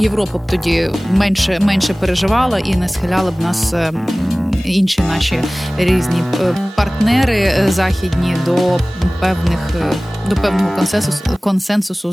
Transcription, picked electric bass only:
0.04 C2
0.26 A#1
0.49 A1
0.82 G1
1.04 A2
1.38 E2
1.60 E2
1.82 A1
2.16 A1
2.38 E2
2.61 G1
2.95 A1
3.17 G1
3.39 A2
3.73 A1
3.95 A2
4.18 E2
4.98 G2
5.31 B2
5.42 D2
5.88 B2
5.99 B2
6.44 B2
6.55 G3
6.78 D2
7.11 G#2
7.23 A2
7.56 C3
7.67 E2
8.12 C3
8.22 C3
8.68 C3
8.79 A2
9.02 E2
9.35 E2
9.47 D2
9.80 G2
9.91 A1
10.36 G2
10.46 G2
10.92 G2
11.04 D3
11.26 A1

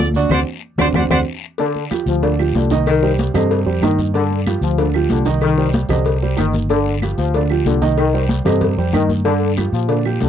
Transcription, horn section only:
0.15 F#4
0.31 C5 D5 F#5
0.80 C5 D5 F#5
0.96 C5 D5 F#5
1.11 C5 D5 F#5

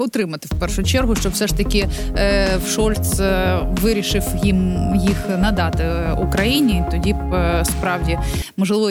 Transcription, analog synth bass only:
0.51 F1
0.68 F1
0.84 F2
1.00 F1
1.17 F1
1.49 F1
1.66 F1
1.82 F1
1.98 F1
2.14 F1
2.31 F1
2.47 F1
2.80 F1
2.96 F2
3.12 F1
3.29 F1
3.45 F2
3.61 F1
3.77 F1
4.10 F1
4.26 F1
4.43 F1
4.59 F1
4.75 F1
4.92 F1
5.08 F1
5.41 F1
5.57 F2
5.73 C#2
5.89 C#2
6.06 G#1
6.22 C#2
6.38 C#2
6.71 C#2
6.87 C#2
7.04 C#2
7.20 C#2
7.36 C#2
7.52 C#2
7.69 C#2
8.01 C#2
8.18 G#1
8.34 C#2

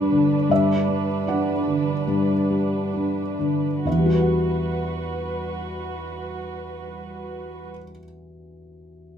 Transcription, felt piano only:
Already playing: G2 D3 G3 D4 D5
0.12 D3
0.49 G2 E5
0.88 G3
1.27 D4 F#5
1.67 D3
2.07 G2
2.50 G3
2.93 D4
3.39 D3
3.85 E2 E5
3.92 E3
3.99 G3
4.06 F#4
4.12 B4
4.20 F#5

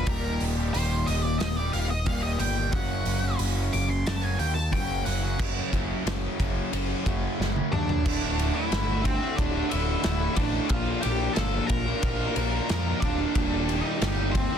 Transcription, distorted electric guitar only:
0.05 D#2 A#2 D#3 G3 G4
0.57 D#3 G3 G4
0.73 D#2 A#2 D#3 G3 G4
1.24 muted distorted electric guitar stroke
1.57 D#3 G3 G4
1.73 A#2 D#3 G3 G4
1.90 muted distorted electric guitar stroke
2.05 D#2 A#2 D#3 G3 G4
2.39 A#2 D#3 G3 G4
2.56 D#3 G3 G4
2.72 F#2 C#3 F#3 A#3 C#4 F#4
3.22 F#3 A#3 C#4 F#4
3.38 F#2 C#3 F#3 A#3 C#4 F#4
3.89 muted distorted electric guitar stroke
4.22 F#3 A#3 C#4 F#4
4.38 F#3 A#3 C#4 F#4
4.55 muted distorted electric guitar stroke
4.71 F#2 C#3 F#3 A#3 C#4 F#4
5.04 F#3 A#3 C#4 F#4
5.22 F#3 A#3 C#4 F#4
5.39 F#2 C#3 F#3
5.72 F#2 C#3 F#3
6.05 F#2 C#3 F#3
6.39 F#2 C#3 F#3
6.72 F#2 C#3 F#3
7.05 F#2 C#3 F#3
7.39 F#2 C#3 F#3
7.73 F#2 C#3 F#3
8.04 D2 A2 D3 A3 F#4
8.37 A2 D3 A3 F#4
8.70 D2 A2 D3 A3 F#4
8.86 D3 A3 F#4
9.03 muted distorted electric guitar stroke
9.21 D3 A3 F#4
9.37 A2 D3 A3 F#4
9.69 A2 D3 A3 F#4
10.02 D2 A2 D3 A3 F#4
10.20 D3 A3 F#4
10.36 A2 D3 A3 F#4
10.52 D3 A3 F#4
10.69 A#2 F3 A#3 D4 F4 A#4
11.02 A#3 D4 F4 A#4
11.36 A#2 F3 A#3 D4 F4 A#4
11.54 A#3 D4 F4 A#4
11.70 muted distorted electric guitar stroke
11.86 A#3 D4 F4 A#4
12.02 A#3 D4 F4 A#4
12.35 A#3 D4 F4 A#4
12.68 A#2 F3 A#3 D4 F4 A#4
12.86 A#3 D4 F4 A#4
13.03 A#3 D4 F4 A#4
13.19 A#3 D4 F4 A#4
13.36 D#2 A#2 D#3 G3 G4
13.69 A#2 D#3 G3 G4
14.01 D#2 A#2 D#3 G3 G4
14.17 D#3 G3 G4
14.36 muted distorted electric guitar stroke
14.51 D#3 G3 G4

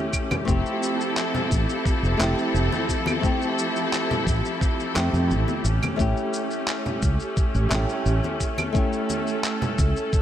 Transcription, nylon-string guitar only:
Already playing: A3 C#4 E4 G4
0.45 A3 C4 E4
0.50 G4
2.17 A3 C4 E4
2.22 G4
3.21 A3 C4 E4
3.26 G4
4.94 A3 C4 E4 G4
5.96 A3 C#4 E4
6.01 G4
7.69 A3 C#4 E4
7.74 G4
8.72 A3 C#4 E4
8.77 G4

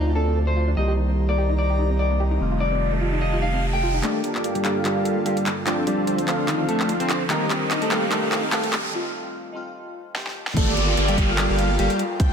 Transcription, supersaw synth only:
4.03 A#3 F4 G4 A4 D5
4.24 A#3 F4 G4 A4 D5
4.44 A#3 F4 G4 A4 D5
4.65 A#3 F4 G4 A4 F5
4.96 A#3 F4 G4 A4 F5
5.26 A#3 F4 G4 A4 F5
5.66 C4 D4 F4 A4 G5
5.87 C4 D4 F4 A4 D5
6.07 C4 D4 F4 A4 C5
6.28 C4 D4 F4 A4 F5
7.00 C4 D4 F4 A4 G5
7.30 C4 D#4 G4 A#4 D#5
7.50 C4 D#4 G4 A#4 D#5
7.71 C4 D#4 G4 A#4 D#5
7.91 C4 D#4 G4 A#4 F5
8.22 C4 D#4 G4 A#4 F5
8.52 C4 D#4 G4 A#4 F5
10.56 A#3 F4 G4 A4 D5
10.77 A#3 F4 G4 A4 D5
10.97 A#3 F4 G4 A4 D5
11.18 A#3 F4 G4 A4 F5
11.49 A#3 F4 G4 A4 F5
11.79 A#3 F4 G4 A4 F5
12.20 C4 D4 F4 A4 G5

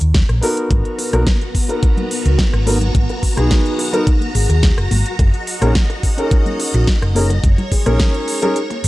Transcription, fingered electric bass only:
0.01 D#2
0.29 A#1
0.71 G#1
1.13 B1
2.25 C#2
2.53 G#1
2.95 G#1
3.37 B1
4.35 G#1
4.49 D#2
4.78 F#1
4.91 G#1
5.19 F#1
5.62 A#1
6.74 A#1
7.02 F#1
7.44 F#1
7.86 A#1
8.84 F#1

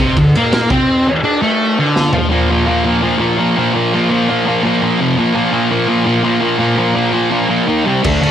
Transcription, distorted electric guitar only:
0.00 C3
0.18 D3
0.36 A#3
0.71 C4
1.06 muted distorted electric guitar stroke
1.24 D4
1.42 A3
1.79 D3
2.13 F3
2.30 A#2 F3 A#3
2.49 A#2 F3 A#3
2.66 A#2 F3 A#3
2.84 A#2 F3 A#3
3.03 A#2 F3 A#3
3.18 A#2 F3 A#3
3.38 A#2 F3 A#3
3.57 A#2 F3 A#3
3.74 A#2 F3 A#3
3.93 A#2 F3 A#3
4.09 A#2 F3 A#3
4.29 A#2 F3 A#3
4.46 A#2 F3 A#3
4.63 A#2 F3 A#3
4.82 A#2 F3 A#3
4.99 F2 C3 F3
5.18 A#2 F3 A#3
5.34 A#2 F3 A#3
5.52 A#2 F3 A#3
5.71 A#2 F3 A#3
5.87 A#2 F3 A#3
6.05 A#2 F3 A#3
6.23 A#2 F3 A#3
6.41 A#2 F3 A#3
6.59 A#2 F3 A#3
6.77 A#2 F3 A#3
6.95 A#2 F3 A#3
7.12 A#2 F3 A#3
7.31 A#2 F3 A#3
7.49 A#2 F3 A#3
7.68 D#3 A#3 D#4
7.86 C3 G3 C4
8.03 D3 A3 D4
8.22 D3 A3 D4

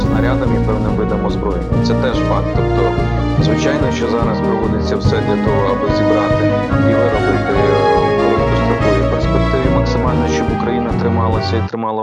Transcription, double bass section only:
0.04 A#1
0.45 A#1
0.87 A#1
1.30 A#1
1.72 A#1
2.14 A#1
2.54 A#1
2.97 A#1
3.38 D#2
3.78 D#2
4.19 D#2
4.61 D#2
5.04 G#1
5.46 G#1
5.88 G#1
6.30 G#1
6.71 G#1
7.14 G#1
7.55 G#1
7.96 G#1
8.39 A#1
8.80 A#1
9.21 A#1
9.62 A#1
10.05 D#2
10.47 D#2
10.88 F#2
11.33 F#2

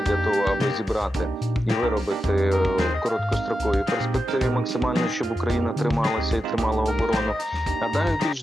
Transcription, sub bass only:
0.06 F2
0.60 C3
0.87 C2
1.01 C2
1.41 A#2
1.82 C2
2.24 F2
2.78 D#2
3.19 G#2
3.59 C2
4.00 A#2
4.41 A#2
4.95 F3
5.23 F2
5.35 F2
5.76 D3
6.17 D2
6.58 C2
7.11 A#1
7.52 D#2
7.93 G2

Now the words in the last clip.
для того, аби зібрати і виробити е, в короткостроковій перспективі максимально, щоб Україна трималася і тримала оборону. А далі більш